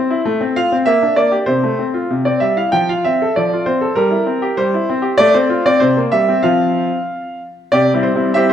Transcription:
Already playing: C4 C5
0.11 E4
0.25 A3
0.41 C4
0.56 F4 F5
0.72 C4
0.86 A#3 E5
1.03 D4
1.16 A#3 D5
1.32 G4
1.46 C3 C5
1.63 A3
1.79 C4
1.94 F4
2.10 C3
2.25 C4 D5
2.40 G3 E5
2.57 E4 F5
2.72 F3 G5
2.89 F4 F5
3.05 C4 E5
3.22 A4
3.36 F3 D5
3.53 F4
3.66 C4 C5
3.81 A4
3.96 G3 A#4
4.11 E4
4.26 C4
4.42 G4
4.57 G3 C5
4.74 E4
4.90 C4
5.02 G4
5.18 A3 D5
5.34 C4 C5
5.49 F4
5.66 C4 D5
5.80 C3 C5
5.97 A#3
6.12 G3 E5
6.29 C4
6.43 F3 C4 F4 F5
7.72 C3 G4 D5
7.94 G3 C4 E4
8.03 C5
8.15 G3 C4 E4
8.34 G3 C4 E4 G4 C5 E5

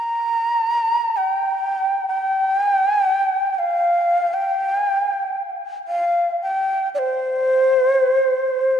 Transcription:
Already playing: A#5
1.17 G5
2.08 G5
2.58 G#5
2.72 G5
2.87 G#5
3.00 G5
3.54 G5
3.59 F5
4.34 G5
4.77 G#5
4.88 G5
5.01 G#5
5.13 G5
5.88 F5
6.42 G5
6.95 D5
6.99 C5

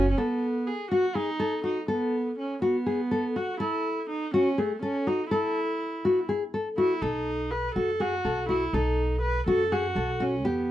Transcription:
Already playing: F#1
0.11 C#4
0.18 B3 A4
0.67 G#4
0.91 F#4
1.15 D#4 G#4
1.40 A4
1.64 D#4 F#4
1.88 B3 A4
2.39 C#4
2.62 B3 F#4
2.86 G#4
3.11 A4
3.36 F#4
3.60 E4 A4
4.10 D#4
4.34 C#4 F#4
4.58 A3 G#4
4.82 C#4 A4
5.07 D#4 F#4
5.31 E4 A4
6.05 F#4
6.29 G#4
6.54 A4
6.78 E4 F#4
7.01 B1 D#4 A4
7.51 B4
7.75 F#2 F#4 A4
8.00 F#4 G#4
8.24 B1 A4
8.49 E4 F#4
8.73 B1 D#4 A4
9.22 B4
9.46 F#2 F#4 A4
9.72 F#4 G#4
9.95 B1 A4
10.20 C#4 F#4
10.45 E2 B3 G4

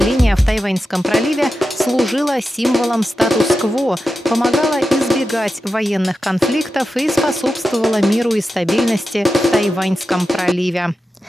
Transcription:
0.01 snare, closed hi-hat
0.10 snare
0.19 kick, closed hi-hat
0.39 kick, closed hi-hat
0.48 closed hi-hat
0.57 closed hi-hat
0.76 closed hi-hat
0.95 closed hi-hat
1.05 snare
1.14 snare, closed hi-hat
1.24 snare
1.33 closed hi-hat
1.42 snare
1.52 closed hi-hat
1.61 snare
1.71 closed hi-hat
1.80 snare
1.89 closed hi-hat
1.99 snare
2.08 closed hi-hat
2.18 closed hi-hat
2.27 closed hi-hat
2.46 closed hi-hat
2.65 snare, closed hi-hat
2.74 snare
2.84 closed hi-hat
2.93 closed hi-hat
3.02 closed hi-hat
3.21 snare, closed hi-hat
3.31 snare, closed hi-hat
3.40 snare, closed hi-hat
3.50 snare, closed hi-hat
3.59 closed hi-hat
3.78 closed hi-hat
3.97 closed hi-hat
4.06 snare
4.16 closed hi-hat
4.26 snare
4.35 closed hi-hat
4.44 snare
4.53 snare, closed hi-hat
4.63 snare
4.72 closed hi-hat
4.82 snare
4.91 snare, closed hi-hat
5.01 snare
5.10 snare, closed hi-hat
5.20 closed hi-hat
5.29 open hi-hat
5.48 closed hi-hat
5.67 closed hi-hat
5.86 closed hi-hat
6.05 closed hi-hat
6.24 closed hi-hat
6.42 snare, closed hi-hat
6.52 closed hi-hat
6.61 closed hi-hat
6.80 closed hi-hat
6.99 closed hi-hat
7.08 snare
7.17 snare, closed hi-hat
7.27 snare
7.36 closed hi-hat
7.46 snare
7.55 closed hi-hat
7.65 snare
7.74 closed hi-hat
7.84 snare
7.93 closed hi-hat
8.03 snare
8.12 closed hi-hat
8.22 closed hi-hat
8.31 closed hi-hat
8.50 closed hi-hat
8.69 snare, closed hi-hat
8.78 snare
8.88 closed hi-hat
8.97 closed hi-hat
9.07 closed hi-hat
9.25 snare, closed hi-hat
9.35 snare, closed hi-hat
9.44 snare, closed hi-hat
9.54 snare, closed hi-hat
9.63 closed hi-hat
9.82 closed hi-hat
10.01 closed hi-hat
10.11 snare
10.20 closed hi-hat
10.30 snare
10.39 closed hi-hat
10.48 snare

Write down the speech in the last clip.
линия в Тайваньском проливе служила символом статус-кво, помогала избегать военных конфликтов и способствовала миру и стабильности в Тайваньском проливе.